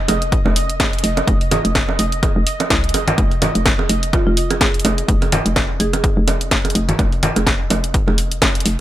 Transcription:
Already playing: D#5
0.08 F1, open hi-hat, low bongo
0.22 closed hi-hat
0.32 kick, closed hi-hat
0.46 F1, low bongo
0.56 open hi-hat
0.70 closed hi-hat
0.80 D#1, kick, snare, closed hi-hat, low bongo
0.93 closed hi-hat
0.99 closed hi-hat
1.04 F1, open hi-hat
1.17 closed hi-hat, low bongo
1.27 F1, kick, closed hi-hat
1.41 open hi-hat
1.51 open hi-hat, low bongo, low conga
1.65 F1, closed hi-hat
1.75 kick, snare, closed hi-hat
1.89 low bongo
1.99 F1, open hi-hat
2.12 closed hi-hat
2.23 kick, closed hi-hat, low bongo
2.36 F1
2.47 open hi-hat
2.60 closed hi-hat, low bongo
2.70 C2, kick, snare, closed hi-hat
2.84 closed hi-hat
2.89 closed hi-hat
2.94 F1, open hi-hat, low bongo
3.08 closed hi-hat, low conga
3.18 F1, kick, closed hi-hat
3.31 open hi-hat
3.42 open hi-hat, low bongo, low conga
3.55 F1, closed hi-hat
3.66 kick, snare, closed hi-hat
3.79 low bongo
3.89 F1, open hi-hat
4.03 closed hi-hat
4.13 F4, kick, closed hi-hat, low bongo
4.27 F1 F4
4.37 open hi-hat
4.50 G#4, closed hi-hat, low bongo
4.61 D#1 G#4, kick, snare, closed hi-hat
4.74 closed hi-hat
4.79 closed hi-hat
4.85 F1, open hi-hat, low bongo
4.98 closed hi-hat
5.08 F1, kick, closed hi-hat
5.22 open hi-hat, low bongo
5.32 open hi-hat, low conga
5.46 F1, closed hi-hat
5.56 kick, snare, closed hi-hat, low bongo
5.80 F1 G#4, open hi-hat
5.93 G#4, closed hi-hat, low bongo
6.04 kick, closed hi-hat
6.17 F1
6.28 open hi-hat, low bongo
6.41 closed hi-hat
6.51 D#1, kick, snare, closed hi-hat
6.65 closed hi-hat, low bongo
6.70 closed hi-hat
6.75 F1, open hi-hat
6.89 closed hi-hat, low conga
6.99 F1, kick, closed hi-hat, low bongo
7.12 open hi-hat
7.23 open hi-hat, low conga
7.36 F1, closed hi-hat, low bongo
7.47 kick, snare, closed hi-hat
7.70 F1, open hi-hat, low bongo
7.84 closed hi-hat
7.94 kick, closed hi-hat
8.08 F1, low bongo
8.18 open hi-hat
8.31 closed hi-hat
8.42 D#1, kick, snare, closed hi-hat, low bongo
8.55 closed hi-hat
8.60 closed hi-hat
8.66 F1, open hi-hat

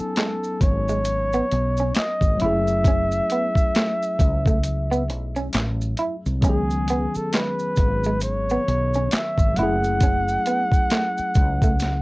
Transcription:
Already playing: F#3 B3 C#4 D#4 G#5
0.00 A4
0.16 G#3, finger snap, snare, clap, closed hi-hat, maracas
0.44 maracas
0.61 G#1 C#5, muted clean electric guitar stroke, kick, closed hi-hat, maracas
0.89 G#3, maracas
1.05 closed hi-hat, maracas
1.33 B3, maracas
1.52 B1, muted clean electric guitar stroke, closed hi-hat
1.77 C#4, maracas
1.95 D#5, finger snap, snare, clap, closed hi-hat, maracas
2.21 G#1, kick, maracas
2.37 F#3 A3 E5, closed hi-hat
2.41 F#1 C#4 E4
2.46 G#4
2.68 maracas
2.84 C#4, kick, closed hi-hat, maracas
3.12 maracas
3.30 B3, closed hi-hat, maracas
3.55 muted fretless electric bass stroke, kick, maracas
3.75 A3, finger snap, snare, clap, closed hi-hat, maracas
4.03 maracas
4.19 C#2, muted clean electric guitar stroke, kick, closed hi-hat, maracas
4.46 A3, kick, maracas
4.63 closed hi-hat, maracas
4.91 B3, maracas
5.10 B1, muted clean electric guitar stroke, closed hi-hat
5.36 C#4, maracas
5.53 A1, finger snap, snare, clap, closed hi-hat, maracas
5.81 maracas
5.97 E4, closed hi-hat
6.26 C2, maracas
6.41 C#2 F#3 B3 C#4, kick, closed hi-hat, maracas
6.45 D#3 C#4 G#4
6.49 G#4
6.70 maracas
6.88 B3, closed hi-hat, maracas
7.15 A4, muted fretless electric bass stroke, maracas
7.33 G#3 B4, finger snap, snare, clap, closed hi-hat, maracas
7.59 maracas
7.76 G#1, muted clean electric guitar stroke, kick, closed hi-hat, maracas
8.04 G#3, maracas
8.21 C#5, closed hi-hat, maracas
8.50 B3, maracas
8.68 B1, muted clean electric guitar stroke, closed hi-hat
8.94 C#4, maracas
9.11 E5, finger snap, snare, clap, closed hi-hat, maracas
9.38 G#1, kick, maracas
9.54 F#1 F#3 A3 F#5, closed hi-hat
9.58 C#4 E4
9.63 G#4
9.84 maracas
10.00 C#4, kick, closed hi-hat, maracas
10.28 maracas
10.46 B3, closed hi-hat, maracas
10.72 muted fretless electric bass stroke, kick, maracas
10.90 A3, finger snap, snare, clap, closed hi-hat, maracas
11.18 muted fretless electric bass stroke, maracas
11.35 C#2, muted clean electric guitar stroke, kick, closed hi-hat, maracas
11.62 A3, kick, maracas
11.80 snare, closed hi-hat, maracas

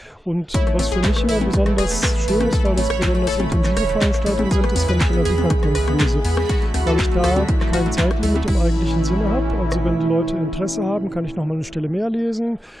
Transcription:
0.54 C#3 E3 A3 B3 E4 C#5 B5, kick, closed hi-hat
0.67 A3, cross-stick, closed hi-hat
0.79 A1 A3, open hi-hat, high conga
0.92 A1 G#4, closed hi-hat
1.04 A3 B4, kick, clap, closed hi-hat
1.16 A3, cross-stick, closed hi-hat
1.29 A1 E4, open hi-hat
1.41 A3, closed hi-hat, high conga
1.53 A3, kick, cross-stick, closed hi-hat
1.66 A3, cross-stick, closed hi-hat, low conga
1.78 E1 G#4, cross-stick, open hi-hat
1.91 A3, closed hi-hat
2.03 A3 B4, kick, cross-stick, clap, closed hi-hat
2.16 closed hi-hat
2.28 A1 A3, open hi-hat
2.41 A3, cross-stick, closed hi-hat, high conga
2.53 C#4 A4, kick, closed hi-hat
2.65 A3, closed hi-hat
2.77 A1 A3 C#5, open hi-hat, high conga
2.90 A1 C#5, cross-stick, closed hi-hat
3.02 A3, kick, clap, closed hi-hat
3.15 A3, closed hi-hat
3.27 A1 A4, cross-stick, open hi-hat
3.40 A3, closed hi-hat, high conga
3.52 A3 C#5, kick, closed hi-hat
3.64 A3, cross-stick, clap, closed hi-hat, low conga
3.77 E1 C#5, cross-stick, open hi-hat
3.89 A3, closed hi-hat
4.01 A3, kick, clap, closed hi-hat
4.14 cross-stick, closed hi-hat
4.26 A1 A3, open hi-hat, low conga
4.39 A3, closed hi-hat, high conga
4.51 E3 G#3 B3 G#4 B4, kick, closed hi-hat
4.64 B3, cross-stick, closed hi-hat
4.76 E2 B3, open hi-hat, high conga
4.88 E2 B4, closed hi-hat
5.00 B3 G#4, kick, cross-stick, clap, closed hi-hat
5.13 B3, closed hi-hat
5.25 E2 G#4, open hi-hat
5.38 B3, closed hi-hat, high conga
5.50 B3, kick, cross-stick, closed hi-hat
5.63 B3, cross-stick, closed hi-hat, low conga
5.75 C#2 B4, cross-stick, open hi-hat
5.88 B3, cross-stick, closed hi-hat
6.00 B3 G#4, kick, clap, closed hi-hat
6.12 closed hi-hat
6.25 E2 B3, open hi-hat
6.37 B3, cross-stick, closed hi-hat, high conga
6.49 A2 D3 F#3 D4 F#4, kick, closed hi-hat
6.62 A3, closed hi-hat
6.74 D2 A3 F#4, cross-stick, open hi-hat, high conga
6.87 D2 A4, closed hi-hat
6.99 A3, kick, clap, closed hi-hat
7.12 A3, closed hi-hat
7.24 D2 A4, cross-stick, open hi-hat
7.36 A3, closed hi-hat, high conga
7.49 A3 E4, kick, closed hi-hat
7.61 A3, cross-stick, clap, closed hi-hat, low conga
7.73 A1 F#4, cross-stick, open hi-hat
7.86 A3, closed hi-hat
7.98 A3, kick, clap, closed hi-hat
8.11 cross-stick, closed hi-hat
8.23 D2 A3, open hi-hat, low conga
8.36 A3, closed hi-hat, high conga
8.48 A1 B2 E3 A3 C#4 E4, kick, crash
9.72 cross-stick

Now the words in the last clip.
Und was für mich immer besonders schön ist, weil das besonders intensive Veranstaltungen sind, ist, wenn ich in der Buchhandlung lese. Weil ich da kein Zeitlimit im eigentlichen Sinne habe. Also wenn die Leute Interesse haben, kann ich noch mal eine Stelle mehr lesen